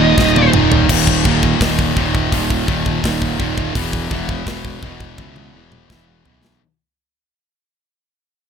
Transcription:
0.00 0.15 D#1 medium
0.00 0.17 D#2 medium
0.00 0.18 A#2 loud
0.00 0.18 D#3 loud
0.00 0.49 D#5 medium
0.18 0.50 D#1 loud
0.18 0.53 D#2 medium
0.18 0.53 A#2 medium
0.18 0.54 D#3 medium
0.18 kick loud
0.18 snare medium
0.36 high tom medium
0.54 0.86 D#1 medium
0.54 0.88 D#2 medium
0.54 0.88 A#2 medium
0.54 0.88 D#3 loud
0.54 mid tom medium
0.72 floor tom medium
0.89 1.53 D#1 medium
0.89 1.24 D#2 medium
0.89 1.25 A#2 loud
0.89 1.25 D#3 loud
0.89 kick medium
0.89 crash loud
1.07 kick medium
1.25 1.60 D#2 medium
1.25 1.61 A#2 medium
1.25 1.61 D#3 medium
1.25 kick medium
1.43 kick medium
1.61 1.92 D#1 medium
1.61 1.95 D#2 medium
1.61 1.96 A#2 medium
1.61 1.97 D#3 medium
1.61 kick medium
1.61 snare loud
1.61 open hi-hat medium
1.79 kick medium
1.97 2.28 D#1 medium
1.97 2.31 D#2 medium
1.97 2.32 A#2 medium
1.97 2.32 D#3 medium
1.97 kick medium
2.15 kick medium
2.32 2.64 D#1 medium
2.32 2.67 D#2 medium
2.32 2.68 A#2 medium
2.32 2.68 D#3 loud
2.32 kick medium
2.32 open hi-hat medium
2.50 kick medium
2.68 3.00 D#1 medium
2.68 3.02 D#2 medium
2.68 3.03 A#2 loud
2.68 3.03 D#3 loud
2.68 kick medium
2.86 kick medium
3.03 3.36 D#1 medium
3.03 3.38 D#2 medium
3.03 3.39 A#2 medium
3.03 3.39 D#3 medium
3.03 kick medium
3.03 snare loud
3.03 open hi-hat medium
3.22 kick medium
3.40 3.72 D#1 medium
3.40 3.73 D#2 medium
3.40 3.74 A#2 medium
3.40 3.74 D#3 medium
3.40 kick medium
3.58 kick medium
3.75 4.07 E1 medium
3.75 4.10 E2 medium
3.75 4.11 B2 loud
3.75 4.11 E3 medium
3.75 kick medium
3.75 open hi-hat medium
3.93 kick medium
4.11 4.43 E1 medium
4.11 4.46 E2 medium
4.11 4.46 B2 medium
4.11 4.47 E3 medium
4.11 kick medium
4.29 kick medium
4.47 4.79 E1 medium
4.47 4.82 E2 medium
4.47 4.83 B2 loud
4.47 4.84 E3 medium
4.47 kick medium
4.47 snare loud
4.47 open hi-hat soft
4.65 kick medium
4.83 5.14 E1 medium
4.83 5.18 E2 medium
4.83 5.19 B2 medium
4.83 5.19 E3 medium
4.83 kick medium
5.00 kick medium
5.18 5.50 C#2 medium
5.18 5.54 E2 medium
5.18 5.55 B2 medium
5.18 5.55 E3 medium
5.18 kick medium
5.18 high tom medium
5.36 high tom medium
5.54 5.86 E1 medium
5.54 5.90 E2 medium
5.54 5.91 B2 medium
5.54 5.91 E3 medium
5.72 mid tom medium
5.90 6.22 E1 medium
5.90 6.25 E2 medium
5.90 6.26 B2 medium
5.90 6.27 E3 medium
5.90 kick medium
5.90 snare medium
6.25 6.58 B1 medium
6.25 6.60 E2 medium
6.25 6.60 B2 medium
6.25 6.61 E3 medium
6.25 floor tom medium
6.45 snare medium

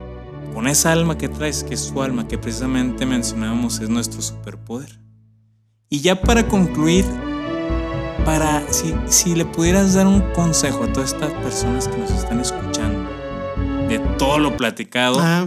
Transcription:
0.00 0.31 B1 soft
0.00 0.32 F#2 soft
0.00 0.31 B2 soft
0.00 0.32 B3 soft
0.00 2.27 D4 soft
0.00 2.27 F#4 soft
0.00 0.31 B4 soft
0.00 2.27 D5 soft
0.34 2.27 D2 soft
0.34 4.27 A2 soft
0.34 2.27 D3 soft
0.34 4.23 A3 soft
0.34 4.23 A4 soft
2.30 4.23 A1 medium
2.30 4.24 A2 medium
2.30 4.27 C#4 medium
2.30 4.23 E4 medium
2.30 4.23 C#5 soft
2.30 taiko medium
6.22 6.31 B1 medium
6.22 6.46 F#2 medium
6.22 6.31 B2 medium
6.22 6.93 B2 medium
6.22 6.45 F#3 medium
6.22 10.10 D4 medium
6.22 6.45 F#4 medium
6.22 8.14 F#4 medium
6.22 6.46 F#4 medium
6.22 8.14 B4 medium
6.22 10.09 F#5 medium
6.22 taiko loud
6.46 6.56 B1 medium
6.46 7.20 B2 medium
6.46 6.56 B2 medium
6.46 7.20 B3 medium
6.46 7.20 B4 medium
6.46 7.21 B4 medium
6.46 taiko mid soft
6.72 6.80 B1 medium
6.72 6.81 B2 soft
6.96 7.04 B1 medium
6.96 7.05 B2 medium
6.96 taiko medium
7.19 7.45 D3 medium
7.19 7.45 D4 medium
7.19 7.44 D5 medium
7.19 7.45 D5 medium
7.19 7.66 D5 medium
7.44 7.53 B1 medium
7.44 7.54 B2 soft
7.44 8.17 E3 medium
7.44 8.17 E4 medium
7.44 8.18 E5 medium
7.44 8.17 E5 medium
7.70 7.78 B1 medium
7.70 7.79 B2 medium
7.70 8.19 C#5 medium
7.70 taiko medium
7.94 8.03 B1 soft
7.94 8.03 B2 medium
7.94 taiko mid soft
8.18 8.27 D2 medium
8.18 8.67 D3 medium
8.18 8.27 D3 medium
8.18 8.67 D4 medium
8.18 14.06 A4 medium
8.18 8.68 B4 medium
8.18 8.66 D5 medium
8.18 10.15 D5 medium
8.18 8.68 D5 medium
8.18 taiko medium
8.43 8.52 D2 medium
8.43 8.52 D3 medium
8.43 taiko mid soft
8.66 8.76 D2 medium
8.66 9.16 B2 medium
8.66 8.76 D3 soft
8.66 9.15 B3 medium
8.66 9.17 A4 medium
8.66 9.16 B4 medium
8.66 9.17 B4 medium
8.92 9.01 D2 medium
8.92 9.00 D3 medium
8.92 taiko medium
9.16 10.13 A2 medium
9.16 10.11 A3 medium
9.16 9.66 F#4 medium
9.16 10.13 A4 medium
9.16 10.12 A4 medium
9.41 9.49 D2 medium
9.41 9.50 D3 soft
9.65 9.74 D2 medium
9.65 9.73 D3 medium
9.65 10.13 A4 medium
9.65 taiko medium
9.90 9.98 D2 soft
9.90 9.98 D3 soft
9.90 taiko mid soft
10.13 10.23 A1 medium
10.13 10.38 A2 medium
10.13 10.23 A2 medium
10.13 10.37 A3 medium
10.13 12.10 E4 medium
10.13 10.37 A4 medium
10.13 10.38 A4 medium
10.13 10.62 C#5 medium
10.13 14.06 E5 medium
10.13 12.10 A5 medium
10.13 taiko medium
10.38 10.46 A1 medium
10.38 10.47 A2 medium
10.38 11.11 C#3 medium
10.38 11.11 C#4 medium
10.38 11.12 C#5 medium
10.38 taiko mid soft
10.63 10.72 A1 soft
10.63 10.72 A2 soft
10.63 11.59 C#5 medium
10.87 10.95 A1 medium
10.87 10.96 A2 medium
10.87 taiko medium
11.11 11.37 E3 medium
11.11 11.36 E4 medium
11.11 11.36 E5 medium
11.36 11.44 A1 soft
11.36 11.44 A2 medium
11.36 12.09 G3 medium
11.36 12.08 G4 medium
11.36 12.08 G5 medium
11.36 12.10 G5 medium
11.60 11.69 A1 medium
11.60 11.69 A2 medium
11.60 12.08 B4 medium
11.60 taiko medium
11.85 11.93 A1 soft
11.85 11.93 A2 medium
11.85 taiko mid soft
12.09 12.17 F#1 medium
12.09 12.17 F#2 medium
12.09 12.57 F#3 medium
12.09 12.58 F#4 medium
12.09 14.58 F#4 medium
12.09 13.06 A4 medium
12.09 14.58 F#5 medium
12.09 12.58 F#5 medium
12.09 12.59 F#5 medium
12.09 taiko medium
12.34 12.42 F#1 medium
12.34 12.42 F#2 medium
12.34 taiko mid soft
12.58 12.66 F#1 soft
12.58 12.67 F#2 soft
12.58 13.07 D3 medium
12.58 13.08 D4 medium
12.58 13.07 D5 medium
12.83 12.91 F#1 medium
12.83 12.92 F#2 medium
12.83 taiko medium
13.06 13.55 C#3 medium
13.06 13.43 C#4 medium
13.06 13.56 C#5 medium
13.06 13.55 C#5 medium
13.31 13.39 F#1 soft
13.31 13.40 F#2 soft
13.55 13.64 F#1 medium
13.55 13.64 F#2 medium
13.55 14.04 C#3 medium
13.55 14.05 C#4 medium
13.55 14.04 A4 medium
13.55 14.04 C#5 medium
13.55 taiko medium
13.80 13.89 F#1 soft
13.80 13.88 F#2 soft
13.80 taiko mid soft
14.04 14.13 B1 medium
14.04 14.13 B2 medium
14.04 14.58 D3 medium
14.04 14.58 D4 medium
14.04 14.54 B4 medium
14.04 14.58 B4 medium
14.04 14.58 D5 medium
14.04 taiko medium
14.30 14.38 B1 medium
14.30 14.38 B2 medium
14.54 14.58 B1 medium
14.54 14.58 B2 soft
14.54 14.58 D5 medium

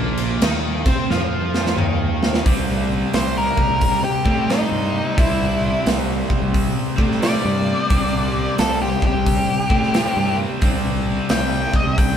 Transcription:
0.00 0.38 A#1 loud
0.00 0.41 A#2 medium
0.00 0.41 A#3 loud
0.18 crash medium
0.42 0.82 D#2 medium
0.42 0.85 D#3 medium
0.42 0.85 D#4 loud
0.42 snare loud
0.42 crash medium
0.86 1.08 C3 medium
0.86 1.09 C4 medium
0.86 1.09 C5 medium
0.86 kick loud
0.86 crash medium
1.10 1.74 F2 loud
1.10 1.76 F3 medium
1.10 1.77 F4 loud
1.10 snare medium
1.54 snare medium
1.66 snare medium
1.77 2.42 D#2 medium
1.77 2.44 D#3 medium
1.77 2.45 D#4 medium
1.77 mid tom medium
2.23 snare medium
2.34 snare medium
2.45 3.01 C2 medium
2.45 4.27 C3 medium
2.45 4.25 G3 medium
2.45 4.24 C4 medium
2.45 kick loud
2.45 open hi-hat medium
2.69 snare soft
3.13 3.49 C2 medium
3.13 3.36 C5 loud
3.13 snare loud
3.13 open hi-hat medium
3.37 4.03 A#4 medium
3.57 kick medium
3.69 3.97 C2 medium
3.81 kick medium
3.81 open hi-hat medium
4.04 4.49 G4 medium
4.25 4.63 A2 medium
4.25 4.48 C3 medium
4.25 4.49 G3 medium
4.25 4.50 C4 loud
4.25 kick medium
4.48 5.16 C3 medium
4.48 5.17 G3 medium
4.48 5.18 C4 medium
4.48 5.16 D#4 medium
4.48 snare loud
4.48 open hi-hat medium
4.71 4.99 G2 medium
5.16 5.73 C2 loud
5.16 6.98 C3 medium
5.16 6.97 G3 medium
5.16 6.96 C4 loud
5.16 5.85 E4 medium
5.16 kick loud
5.16 open hi-hat medium
5.86 6.22 C2 medium
5.86 snare loud
5.86 open hi-hat medium
6.30 kick medium
6.42 6.70 C2 medium
6.54 kick medium
6.54 open hi-hat medium
6.96 7.36 A2 medium
6.96 7.20 C3 medium
6.96 7.21 G3 medium
6.96 7.23 C4 medium
6.96 kick medium
7.12 snare soft
7.21 7.89 C3 medium
7.21 7.91 G3 medium
7.21 7.91 C4 medium
7.21 8.55 D5 loud
7.21 snare loud
7.21 open hi-hat medium
7.45 7.72 G2 loud
7.90 8.46 C2 loud
7.90 9.72 C3 medium
7.90 9.70 G3 medium
7.90 9.69 C4 loud
7.90 kick loud
7.90 open hi-hat medium
8.58 8.94 C2 medium
8.58 8.81 A4 medium
8.58 snare loud
8.58 open hi-hat medium
8.82 9.03 G4 medium
9.02 10.37 G4 medium
9.02 kick medium
9.14 9.42 C2 medium
9.27 kick medium
9.27 open hi-hat medium
9.70 10.08 A2 medium
9.70 9.93 C3 medium
9.70 9.95 G3 medium
9.70 9.96 C4 medium
9.70 kick medium
9.83 snare soft
9.94 10.60 C3 medium
9.94 10.62 G3 medium
9.94 10.63 C4 medium
9.94 snare loud
9.94 open hi-hat medium
10.16 10.44 G2 loud
10.61 11.18 C2 medium
10.61 12.16 C3 medium
10.61 12.16 G3 medium
10.61 12.16 C4 medium
10.61 kick loud
10.61 open hi-hat medium
11.29 11.66 C2 medium
11.29 11.75 G5 loud
11.29 snare loud
11.29 open hi-hat medium
11.74 11.98 D#5 medium
11.74 kick medium
11.86 12.14 C2 medium
11.98 12.16 G5 medium
11.98 kick medium
11.98 open hi-hat medium

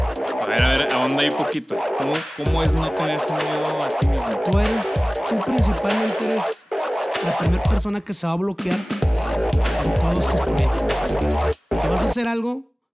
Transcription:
0.00 0.12 A1 loud
0.16 0.44 C2 medium
0.16 closed hi-hat medium
0.27 closed hi-hat medium
0.47 0.89 A1 medium
0.47 cross-stick soft
0.59 kick loud
0.59 closed hi-hat soft
0.78 cross-stick soft
0.78 closed hi-hat medium
0.89 1.06 G#1 medium
0.89 clap loud
1.09 1.19 G1 medium
1.09 closed hi-hat medium
1.21 1.50 D2 medium
1.21 closed hi-hat soft
1.31 closed hi-hat medium
1.40 closed hi-hat medium
1.52 closed hi-hat medium
1.72 2.13 A1 medium
2.03 closed hi-hat medium
2.15 clap loud
2.15 closed hi-hat medium
2.46 3.07 F#2 medium
2.46 kick medium
2.46 cross-stick medium
2.46 closed hi-hat soft
2.65 kick loud
2.65 closed hi-hat medium
2.67 closed hi-hat soft
2.73 closed hi-hat soft
2.77 closed hi-hat medium
2.84 closed hi-hat soft
2.88 closed hi-hat soft
2.97 cross-stick soft
3.08 4.00 B1 medium
3.28 closed hi-hat medium
3.40 clap loud
3.65 closed hi-hat medium
3.81 closed hi-hat medium
3.90 closed hi-hat medium
4.02 4.50 A1 loud
4.02 kick loud
4.02 closed hi-hat medium
4.53 4.81 A1 loud
4.53 kick loud
4.53 closed hi-hat medium
4.65 clap loud
4.65 closed hi-hat medium
4.84 5.12 A1 loud
4.96 kick medium
4.96 closed hi-hat soft
5.15 5.44 C2 medium
5.15 closed hi-hat medium
5.27 closed hi-hat medium
5.46 6.06 A1 medium
5.46 cross-stick soft
5.49 cross-stick soft
5.52 cross-stick soft
5.55 kick loud
5.55 cross-stick soft
5.55 closed hi-hat soft
5.63 cross-stick soft
5.68 cross-stick soft
5.68 closed hi-hat soft
5.73 cross-stick soft
5.78 cross-stick soft
5.78 closed hi-hat medium
5.84 closed hi-hat soft
5.90 clap loud
6.09 6.19 G1 medium
6.09 closed hi-hat medium
6.21 6.50 D2 loud
6.21 closed hi-hat medium
6.31 closed hi-hat medium
6.40 closed hi-hat medium
6.52 closed hi-hat medium
6.71 7.13 G1 loud
7.03 closed hi-hat soft
7.14 7.77 G1 loud
7.14 clap loud
7.14 closed hi-hat medium
7.46 kick medium
7.46 cross-stick medium
7.46 closed hi-hat soft
7.65 kick loud
7.65 closed hi-hat medium
8.59 snare soft
8.71 snare medium
8.90 snare medium
9.02 9.50 A1 loud
9.02 kick loud
9.02 closed hi-hat medium
9.02 crash loud
9.34 shaker medium
9.53 9.81 A1 loud
9.53 kick loud
9.53 closed hi-hat medium
9.65 clap loud
9.65 closed hi-hat medium
9.71 closed hi-hat medium
9.75 closed hi-hat soft
9.84 10.12 A1 loud
9.84 closed hi-hat soft
9.92 kick medium
9.92 closed hi-hat soft
9.96 closed hi-hat soft
10.15 10.43 C2 loud
10.15 closed hi-hat medium
10.28 closed hi-hat medium
10.46 11.06 A1 medium
10.46 cross-stick soft
10.59 kick loud
10.59 closed hi-hat soft
10.59 shaker medium
10.78 cross-stick soft
10.78 closed hi-hat medium
10.90 clap loud
11.09 11.19 G1 medium
11.09 closed hi-hat medium
11.21 11.50 D2 loud
11.21 closed hi-hat soft
11.31 closed hi-hat medium
11.41 closed hi-hat medium
11.53 closed hi-hat medium
11.71 12.13 A1 medium
11.84 shaker medium
12.03 closed hi-hat medium

